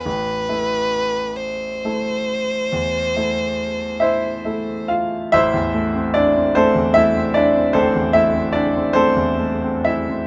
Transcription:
<<
  \new Staff \with { instrumentName = "Violin" } { \time 12/8 \key a \minor \tempo 4. = 46 b'4. c''1 r8 | r1. | }
  \new Staff \with { instrumentName = "Grand piano" } { \time 12/8 \key a \minor << { r1 r8 <e' c'' e''>4 <f' f''>8 | <e' c'' e''>4 <d' d''>8 <c' a' c''>8 <e' e''>8 <d' d''>8 <c' a' c''>8 <e' e''>8 <d' d''>8 <c' a' c''>4 <e' e''>8 | } \\ { a,,8 <a e' a'>4. <a e' a'>4 e,8 <a e' a'>4. <a e' a'>4 | a,,16 e,16 a16 c'16 e'16 c'16 a16 e,16 a16 c'16 e'16 c'16 a,,16 e,16 a16 c'16 e'16 c'16 a16 e,16 a16 c'8 c'16 | } >> }
>>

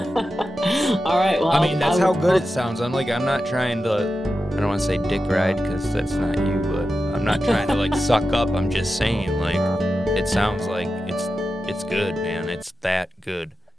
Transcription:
<<
  \new Staff \with { instrumentName = "Steel-string acoustic guitar" } { \time 4/4 \key d \mixolydian \tempo 4 = 114 fis,8 a8 d''8 fis'8 d''8 a8 fis'8 a8 | fis,8 a8 d''8 fis'8 d''8 a8 fis'8 a8 | g8 d'8 d''8 fis'8 d''8 d'8 fis'8 d'8 | g8 d'8 d''8 fis'8 d''8 d'8 fis'8 fis,8 |
fis,8 a8 d''8 a'8 d''8 a8 a'8 a8 | fis,8 a8 d''8 a'8 d''8 a8 a'8 a8 | }
  \new Staff \with { instrumentName = "Fretless electric bass" } { \clef bass \time 4/4 \key d \mixolydian r1 | r1 | g,,4 a,,8 g,,8 g,8 g,,8 a,,8 fis,,8 | g,,8 g,,8 d,8 b,,4 g,,4 fis,,8~ |
fis,,4 c,8 d,8 fis,8 fis,8 fis,,8 e,,8 | r1 | }
>>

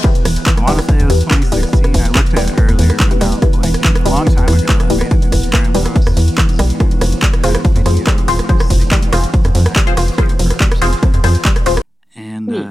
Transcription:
<<
  \new Staff \with { instrumentName = "Synth stab" } { \time 4/4 \key e \phrygian \tempo 4 = 142 <e' g' b'>16 r4 r16 <e' g' b'>16 r8. <e' g' b'>16 r8. <e' g' b'>16 r16 | <e' g' b'>16 r4 r16 <e' g' b'>16 r4. <e' g' b'>16 r8 | <e' g' b'>16 r4 r16 <e' g' b'>16 r8. <e' g' b'>16 r8. <e' g' b'>16 r16 | <e' g' b'>16 r4 r16 <e' g' b'>16 r2 r16 |
<f' aes' c''>16 r4 r16 <f' aes' c''>16 r8. <f' aes' c''>16 r8. <f' aes' c''>16 r16 | <f' aes' c''>16 r4 r16 <f' aes' c''>16 r4. <f' aes' c''>16 r8 | <f' aes' c''>16 r4 r16 <f' aes' c''>16 r8. <f' aes' c''>16 r8. <f' aes' c''>16 r16 | }
  \new Staff \with { instrumentName = "Synth drone" } { \clef bass \time 4/4 \key e \phrygian <e b>1~ | <e b>1~ | <e b>1~ | <e b>1~ |
<e b>1~ | <e b>1~ | <e b>1 | }
  \new Staff \with { instrumentName = "Synth arpeggio sound" } { \clef bass \time 4/4 \key e \phrygian e8 e8 e8 g8 e8 e8 e8 g8 | e8 e8 e8 g8 e8 e8 e8 g8 | e8 e8 e8 g8 e8 e8 e8 g8 | e8 e8 e8 g8 e8 e8 e8 g8 |
f8 f8 g8 f'8 f8 f8 g8 f'8 | f8 f8 g8 f'8 f8 f8 g8 f'8 | f8 f8 g8 f'8 f8 f8 g8 f'8 | }
  \new Staff \with { instrumentName = "Analog synth bass" } { \clef bass \time 4/4 \key e \phrygian r8 e,,16 r8. e,,16 r8 e,16 e,16 r8. d,,16 r16 | r8 e,,16 r8. e,,16 r8 e,16 e,16 r8. e,,16 r16 | r8 e,,16 r8. e,,16 r8 e,16 e,16 r8. d,,16 r16 | r8 e,,16 r8. e,,16 r8 e,16 e,16 r8. b,,16 r16 |
r8 f,,16 r8. f,,16 r8 f,16 f,16 r8. dis,,16 r16 | r8 f,,16 r8. f,,16 r8 f,16 f,16 r8. f,,16 r16 | r8 f,,16 r8. f,,16 r8 f,16 f,16 r8. dis,,16 r16 | }
  \new DrumStaff \with { instrumentName = "Drums" } \drummode { \time 4/4 <hh bd cymr ss>16 hh16 <hho cymr ss>16 hh16 <hc hh bd cymr>16 <hh ss>16 <hho cymr>16 <hh ss>16 <hh bd cymr>16 hh16 <hho cymr ss>16 hh16 <hc hh bd cymr ss>16 hh16 <hho cymr>16 <hh ss>16 | <hh bd cymr>16 <hh ss>16 <hho bd cymr>16 hh16 <hc hh bd cymr ss>16 hh16 <hho cymr ss>16 hh16 <hh bd cymr>16 <hh ss>16 <hho cymr>16 <hh ss>16 <hc hh bd cymr>16 hh16 <hho cymr ss>16 hh16 | <hh bd cymr ss>16 hh16 <hho cymr>16 <hh ss>16 <hc hh bd cymr>16 <hh ss>16 <hho cymr>16 hh16 <hh bd cymr ss>16 hh16 <hho cymr ss>16 hh16 <hc hh bd cymr>16 <hh ss>16 <hho cymr>16 <hh ss>16 | <hh bd cymr>16 hh16 <hho bd cymr ss>16 hh16 <hc hh bd cymr ss>16 hh16 <hho cymr>16 <hh ss>16 <hh bd cymr>16 <hh ss>16 <hho cymr>16 hh16 <hc hh bd cymr ss>16 hh16 <hho cymr ss>16 hh16 |
<hh bd cymr ss>16 hh16 <hho cymr ss>16 hh16 <hc hh bd cymr>16 <hh ss>16 <hho cymr>16 <hh ss>16 <hh bd cymr>16 hh16 <hho cymr ss>16 hh16 <hc hh bd cymr ss>16 hh16 <hho cymr>16 <hh ss>16 | <hh bd cymr>16 <hh ss>16 <hho bd cymr>16 hh16 <hc hh bd cymr ss>16 hh16 <hho cymr ss>16 hh16 <hh bd cymr>16 <hh ss>16 <hho cymr>16 <hh ss>16 <hc hh bd cymr>16 hh16 <hho cymr ss>16 hh16 | <hh bd cymr ss>16 hh16 <hho cymr>16 <hh ss>16 <hc hh bd cymr>16 <hh ss>16 <hho cymr>16 hh16 <hh bd cymr ss>16 hh16 <hho cymr ss>16 hh16 <hc hh bd cymr>16 <hh ss>16 <hho cymr>16 <hh ss>16 | }
>>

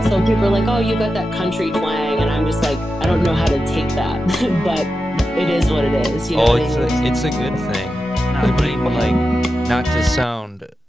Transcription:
<<
  \new Staff \with { instrumentName = "Analog synth pad" } { \time 4/4 \key b \mixolydian \tempo 4 = 70 << { <cis'' a'' e'''>1~ | <cis'' a'' e'''>2.~ <cis'' a'' e'''>8 <b' dis'''>8~ | <b' dis'''>1 | } \\ { e''1 | fis''2.~ fis''8 dis''8~ | dis''1 | } >> }
  \new Staff \with { instrumentName = "Clean electric guitar" } { \time 4/4 \key b \mixolydian <a, e a cis' e' a'>4 <a cis' e' a'>8 <a cis' e' a'>8 <a cis' e' a'>8 <a cis' e' a'>4 <a cis' e' a'>8 | <fis cis' e' a'>4 <fis cis' e'>8 <cis' e' a'>8 <fis cis' e' a'>8 <cis' e' a'>4 <fis b dis' b'>8 | <b, dis fis b dis' b'>4 <fis b dis' b'>8 <fis b dis' b'>8 <fis b dis' b'>8 <fis b dis' b'>4 <fis b dis' b'>8 | }
  \new Staff \with { instrumentName = "Grand piano" } { \time 4/4 \key b \mixolydian <a cis' e' a'>2 <a cis' e' a'>8 <a cis' e' b'>4. | <fis cis' e' fis'>2 <a cis' e' fis'>8 <a cis' e' fis'>4 <fis b dis' fis'>8~ | <fis b dis' fis'>4. r8 <fis b dis' fis'>8 <fis b dis' fis'>4. | }
  \new Staff \with { instrumentName = "Grand piano" } { \clef bass \time 4/4 \key b \mixolydian <a, e>4. r2 r8 | cis4. r2 b,8~ | b,4 r2. | }
  \new Staff \with { instrumentName = "Cello" } { \time 4/4 \key b \mixolydian a4. r2 a8~ | a4 gis8 fis8 cis'8 a4 r8 | b8 gis8 fis4. b4 dis'8 | }
  \new Staff \with { instrumentName = "Fingered electric bass" } { \clef bass \time 4/4 \key b \mixolydian a,,2~ a,,8 a,,4 e,,8 | fis,,2~ fis,,8 a,,4 b,,8~ | b,,4. b,,4 dis,4 dis,8 | }
  \new DrumStaff \with { instrumentName = "Drums" } \drummode { \time 4/4 r4 r4 r4 sn8 toml16 tomfh16 | <hh bd>8 hh8 <hh ss>8 hh8 <hh bd>8 <hh bd>8 <hh ss>8 <hh bd>8 | hh8 hh8 <hh ss>8 hh8 <hh bd>8 hh8 <hh ss>16 hh16 hh16 bd16 | }
>>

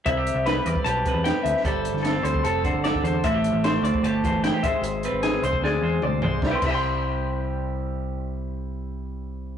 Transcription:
<<
  \new Staff \with { instrumentName = "Clean electric guitar" } { \time 4/4 \key c \major \tempo 4 = 150 e''4 b'8 d''8 a''4 g''8 e''8 | c''4 a'8 c''8 a'4 d''8 c''8 | e''4 c''8 d''8 a''4 g''8 e''8 | r4 gis'8 c''8 gis'4 d''8 c''8 |
<e'' g'' c'''>8 <e'' g'' c'''>2.~ <e'' g'' c'''>8~ | <e'' g'' c'''>1 | }
  \new Staff \with { instrumentName = "Clean electric guitar" } { \time 4/4 \key c \major << { e'16 g'8. b'4 g'8 b'8 g'4 | a'4 a'4 a'8 c''8 a'4 | e'16 g'8. c''4 g'8 c''8 e'16 g'16 c''8~ | c''8 b'4 c''8 d''8 c''4 c''8 |
<g e' g' b'>16 r16 <g e' g'>2.~ <g e' g'>8~ | <g e' g'>1 | } \\ { c4 g4. c4. | g4 c'4. d4. | a,4 a4. e4 gis8~ | gis8 c'4. gis4. gis8 |
c8 c2.~ c8~ | c1 | } >> }
  \new Staff \with { instrumentName = "Picked electric bass" } { \clef bass \time 4/4 \key c \major c,8. c,8. e,16 r16 b,,8. e,8 r16 d,16 r16 | g,,8. g,,8. d,8 f,,8. g,,8. e,8 | a,,8. a,,8. d,16 r16 g,,8. g,,8 r16 gis,,16 r16 | gis,,8. gis,,8. c,8 d,8 e,8 d,8 c,8 |
c,16 r16 c,2.~ c,8~ | c,1 | }
  \new DrumStaff \with { instrumentName = "Drums" } \drummode { \time 4/4 <hh bd>8 hh8 <hh sn>8 hh16 bd16 hh8 <hh bd>8 <hh sn>8 hh16 sn16 | <hh bd>8 hh16 sn16 <hh sn>8 hh16 bd16 hh8 <hh bd>8 <hh sn>16 bd16 hh8 | <hh bd>8 hh8 <hh sn>8 hh16 bd16 hh8 <hh bd>8 <hh sn>8 <hh bd>8 | hh8 hh8 <hh sn>8 hh16 bd16 sn4 toml8 tomfh8 |
<bd sn>8 <cymc bd>8 r4 r4 r4 | r4 r4 r4 r4 | }
>>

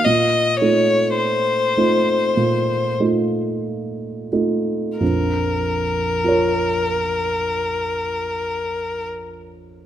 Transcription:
<<
  \new Staff \with { instrumentName = "Violin" } { \time 4/4 \key bes \minor \tempo 4 = 49 ees''8 des''8 c''4. r4. | bes'1 | }
  \new Staff \with { instrumentName = "Grand piano" } { \time 4/4 \key bes \minor << { r1 | r4 <f' bes' des''>2. | } \\ { bes,8 <a ees' f'>4 <a ees' f'>8 bes,8 <a ees' f'>4 <a ees' f'>8 | <bes,, f,>1 | } >> }
>>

